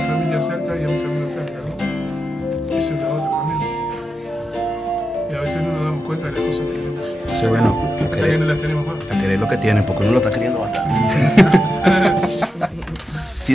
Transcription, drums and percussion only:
0.88 tambourine
1.34 tambourine
1.79 tambourine
2.71 tambourine
3.17 tambourine
3.62 tambourine
4.39 tambourine
4.53 tambourine
4.69 tambourine
5.44 tambourine
6.35 tambourine
6.82 tambourine
7.26 tambourine
8.19 tambourine
8.65 tambourine
9.11 tambourine
10.03 tambourine
10.50 tambourine
10.96 tambourine
11.26 tambourine
11.71 tambourine
11.86 tambourine
12.32 tambourine

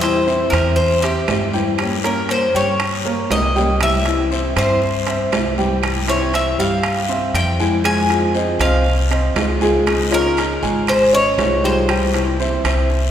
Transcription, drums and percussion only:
0.03 high timbale
0.28 short guiro
0.52 high timbale, short guiro, claves
0.78 long guiro
1.04 high timbale
1.28 high timbale, low timbale, short guiro, claves
1.53 short guiro
1.78 high timbale, long guiro, claves
2.04 high timbale
2.29 high timbale, short guiro
2.55 short guiro
2.79 high timbale, long guiro, claves
3.31 high timbale, low timbale, short guiro
3.56 short guiro
3.81 high timbale, long guiro, claves
4.05 high timbale
4.32 short guiro
4.56 high timbale, short guiro, claves
4.82 long guiro
5.07 high timbale
5.32 high timbale, low timbale, short guiro, claves
5.58 short guiro
5.83 high timbale, long guiro, claves
6.08 high timbale
6.34 high timbale, short guiro
6.59 short guiro
6.83 high timbale, long guiro, claves
7.35 high timbale, short guiro
7.60 short guiro
7.84 high timbale, long guiro, claves
8.10 high timbale
8.35 short guiro
8.60 high timbale, short guiro, claves
8.84 long guiro
9.12 high timbale
9.36 high timbale, low timbale, short guiro, claves
9.61 short guiro
9.87 high timbale, long guiro, claves
10.12 high timbale
10.37 high timbale, short guiro
10.63 short guiro
10.87 high timbale, long guiro, claves
11.38 high timbale, low timbale, short guiro
11.64 short guiro
11.89 high timbale, long guiro, claves
12.14 high timbale
12.40 short guiro
12.65 high timbale, short guiro, claves
12.90 long guiro

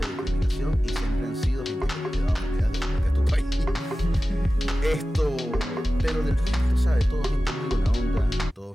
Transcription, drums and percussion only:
0.03 clap, closed hi-hat
0.19 low woodblock
0.27 closed hi-hat
0.42 kick, closed hi-hat
0.50 closed hi-hat
0.73 kick
0.88 closed hi-hat
0.97 clap, closed hi-hat
1.43 kick, closed hi-hat
1.66 closed hi-hat
1.82 low woodblock
1.90 clap, closed hi-hat
2.05 low woodblock
2.13 closed hi-hat
2.28 kick, closed hi-hat
2.36 clap, closed hi-hat
2.59 kick
2.74 closed hi-hat
2.82 clap, closed hi-hat
2.98 kick
3.29 kick, closed hi-hat
3.52 closed hi-hat
3.67 low woodblock
3.76 clap, closed hi-hat
3.91 low woodblock
3.99 closed hi-hat
4.14 kick, closed hi-hat
4.22 closed hi-hat
4.45 kick
4.61 closed hi-hat
4.69 clap, closed hi-hat
5.15 kick, closed hi-hat
5.39 closed hi-hat
5.54 low woodblock
5.62 clap, closed hi-hat
5.77 low woodblock
5.85 closed hi-hat
6.00 kick, closed hi-hat
6.08 clap, closed hi-hat
6.31 kick
6.47 closed hi-hat
6.54 clap, closed hi-hat
7.01 kick, closed hi-hat
7.24 closed hi-hat, low woodblock
7.47 clap, closed hi-hat
7.71 closed hi-hat, low woodblock
7.86 kick, closed hi-hat
7.94 closed hi-hat
8.17 kick, low woodblock
8.32 closed hi-hat
8.40 clap, closed hi-hat

